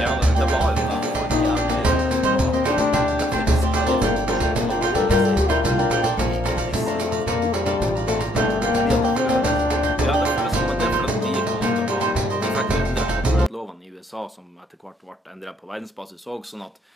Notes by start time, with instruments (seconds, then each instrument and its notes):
Already playing: nylon-string guitar D3 G3 A#3 F4
0.05 upright bass D2, cavaquinho F4 A#4 D5 G5, pandeiro
0.22 upright bass D2, nylon-string guitar D3, pandeiro
0.35 nylon-string guitar G3 A#3 F4, cavaquinho A#4 D5 G5, pandeiro
0.47 cavaquinho F4 A#4 D5 G5, pandeiro
0.59 upright bass D2, cavaquinho A#4 D5 G5, pandeiro
0.75 upright bass D#2, nylon-string guitar D#3 G3 A#3 D4, cavaquinho G4 D5 D#5, pandeiro
0.90 nylon-string guitar G3 A#3 D4, pandeiro
1.03 pandeiro
1.14 upright bass A#1, cavaquinho D4 G4 D5 D#5, pandeiro
1.29 upright bass A#1, nylon-string guitar A#2 G3 A#3 D4, cavaquinho D4 G4 D5 D#5, trombone D#4, pandeiro
1.44 cavaquinho G4 D5 D#5, pandeiro
1.55 cavaquinho D4 G4 D5 D#5, trombone D4, pandeiro
1.68 nylon-string guitar A#3 C4 G4, cavaquinho G4 D5 D#5, pandeiro
1.83 upright bass D#2, nylon-string guitar D#3, trombone C4, cavaquinho D#4 A#4 C5 D#5, pandeiro
1.99 pandeiro
2.10 nylon-string guitar A#3 C4 G4, cavaquinho D#4 A#4 C5 D#5, pandeiro
2.23 upright bass G2, cavaquinho D#4 A#4 C5 D#5, pandeiro
2.39 upright bass D#2, nylon-string guitar D#3, pandeiro
2.53 nylon-string guitar A#3 C4 G4, cavaquinho A#4 C5 D#5, pandeiro
2.64 trombone D4, cavaquinho D#4 A#4 C5 D#5, pandeiro
2.77 upright bass D#3, nylon-string guitar A3 C4 G4, cavaquinho A#4 C5 D#5, pandeiro
2.93 upright bass D2, nylon-string guitar D3, cavaquinho D4 G4 C5 D5, pandeiro
3.08 pandeiro
3.19 pandeiro
3.32 upright bass A1, nylon-string guitar A3 C4 G4, cavaquinho D4 G4 C5 D5, pandeiro
3.47 upright bass D2, nylon-string guitar A2, cavaquinho D4 G4 C5 D5, pandeiro
3.62 nylon-string guitar A3 C4 G4, cavaquinho G4 C5 D5, pandeiro
3.74 cavaquinho D4 G4 C5 D5, pandeiro
3.86 trombone C4, nylon-string guitar D4 F4 A#4, cavaquinho G4 C5 D5, pandeiro
4.01 upright bass G1, nylon-string guitar G3, trombone A#3, cavaquinho F4 A#4 D5 G5, pandeiro
4.16 trombone D3, pandeiro
4.27 trombone F3, nylon-string guitar D4 F4 A#4, cavaquinho F4 A#4 D5 G5, pandeiro
4.40 upright bass D2, trombone A3, cavaquinho F4 A#4 D5 G5, pandeiro
4.55 upright bass G1, nylon-string guitar D3, trombone A#3, pandeiro
4.70 nylon-string guitar D4 F4 A#4, trombone D4, cavaquinho A#4 D5 G5, pandeiro
4.81 cavaquinho F4 A#4 D5 G5, trombone F4, pandeiro
4.94 upright bass G2, nylon-string guitar D4 F4 A#4, trombone A4, cavaquinho A#4 D5 G5, pandeiro
5.09 upright bass G2, nylon-string guitar G3 D4 F4 A#4, cavaquinho F4 A#4 D5 G5, trombone A#4, pandeiro
5.24 trombone A4, pandeiro
5.36 upright bass D2, trombone G4, pandeiro
5.48 nylon-string guitar D4 F4 A#4, trombone E4, cavaquinho F4 A#4 D5 G5, pandeiro
5.64 upright bass C2, nylon-string guitar D3, cavaquinho F4 A#4 D5 G5, trombone F4, pandeiro
5.78 nylon-string guitar D4 F4 A#4, cavaquinho A#4 D5 G5, pandeiro
5.89 upright bass A#1, cavaquinho F4 A#4 D5 G5, pandeiro
6.02 nylon-string guitar D4 A4 C5, cavaquinho A#4 D5 G5, pandeiro
6.17 upright bass A#1, trombone F3, nylon-string guitar A#3, cavaquinho A4 D5 F5 A#5, pandeiro
6.33 pandeiro
6.44 nylon-string guitar D4 A4 C5, cavaquinho A4 D5 F5 A#5, pandeiro
6.56 upright bass A#1, cavaquinho A4 D5 F5 A#5, pandeiro
6.72 upright bass F2, nylon-string guitar F3, trombone A3, pandeiro
6.86 nylon-string guitar D4 A4 C5, cavaquinho D5 F5 A#5, pandeiro
6.98 cavaquinho A4 D5 F5 A#5, pandeiro
7.11 cavaquinho D5 F5 A#5, pandeiro
7.26 upright bass F2, nylon-string guitar A#3 D4 A4 C5, trombone A#3, cavaquinho A4 D5 F5 A#5, pandeiro
7.42 pandeiro
7.53 trombone G3, cavaquinho A4 D5 F5 A#5, pandeiro
7.65 nylon-string guitar D4 A4 C5, cavaquinho A4 D5 F5 A#5, pandeiro
7.80 upright bass A1, nylon-string guitar F3, pandeiro
7.95 cavaquinho D5 F5 A#5, pandeiro
8.07 trombone A3, nylon-string guitar D4 A4 C5, cavaquinho A4 D5 F5 A#5, pandeiro
8.19 cavaquinho D5 F5 A#5, pandeiro
8.35 upright bass G1, nylon-string guitar G2 F3 A#3 D4, trombone A3, cavaquinho F4 A#4 D5 G5, pandeiro
8.50 pandeiro
8.61 nylon-string guitar F3 A#3 D4, trombone A#3, cavaquinho F4 A#4 D5 G5, pandeiro
8.73 upright bass G1, cavaquinho F4 A#4 D5 G5, pandeiro
8.89 upright bass D2, nylon-string guitar D3 F3 A#3 D4, pandeiro
9.04 cavaquinho A#4 D5 G5, pandeiro
9.15 trombone C4, cavaquinho F4 A#4 D5 G5, pandeiro
9.28 nylon-string guitar F3 A#3 D4, cavaquinho A#4 D5 G5, pandeiro
9.43 upright bass D2, nylon-string guitar G2, trombone D4, cavaquinho F4 A#4 D5 G5, pandeiro
9.59 pandeiro
9.70 nylon-string guitar F3 A#3 D4, cavaquinho F4 A#4 D5 G5, pandeiro
9.83 cavaquinho F4 A#4 D5 G5, pandeiro
9.98 upright bass D2, nylon-string guitar D3 F3 A#3 D4, trombone D4, pandeiro
10.13 cavaquinho A#4 D5 G5, pandeiro
10.25 cavaquinho F4 A#4 D5 G5, pandeiro
10.37 nylon-string guitar F3 A#3 D#4, cavaquinho A#4 D5 G5, pandeiro
10.52 upright bass G1, nylon-string guitar G2, trombone F3, cavaquinho D#4 A#4 C5 D#5, pandeiro
10.68 pandeiro
10.78 nylon-string guitar F3 A#3 D#4, cavaquinho D#4 A#4 C5 D#5, pandeiro
10.91 upright bass G1, cavaquinho D#4 A#4 C5 D#5, pandeiro
11.06 upright bass G2, nylon-string guitar G2, trombone A3, pandeiro
11.20 nylon-string guitar F3 D#4, cavaquinho A#4 C5 D#5, pandeiro
11.33 cavaquinho D#4 A#4 C5 D#5, pandeiro
11.46 cavaquinho A#4 C5 D#5, pandeiro
11.60 upright bass G2, nylon-string guitar G2 F3 A#3 D#4, trombone A#3, cavaquinho D#4 A#4 C5 D#5, pandeiro
11.76 pandeiro
11.88 trombone G3, cavaquinho D#4 A#4 C5 D#5, pandeiro
12.00 nylon-string guitar F3 A#3 D#4, cavaquinho D#4 A#4 C5 D#5, pandeiro
12.15 nylon-string guitar G2, upright bass G2, pandeiro
12.30 cavaquinho A#4 C5 D#5, pandeiro
12.41 nylon-string guitar F3 A#3 D#4, trombone A3, cavaquinho D#4 A#4 C5 D#5, pandeiro
12.54 cavaquinho A#4 C5 D#5, pandeiro
12.69 upright bass F1, nylon-string guitar F2 D#3 A3 C4, trombone A3, cavaquinho D#4 A4 C5 F5, pandeiro
12.85 pandeiro
12.95 nylon-string guitar D#3 A3 C4, cavaquinho D#4 A4 C5 F5, pandeiro
13.08 upright bass F1, cavaquinho D#4 A4 C5 F5, pandeiro
13.24 upright bass C2, nylon-string guitar C3, trombone F3, pandeiro
13.37 nylon-string guitar D#3 A3 C4, cavaquinho A4 C5 F5, pandeiro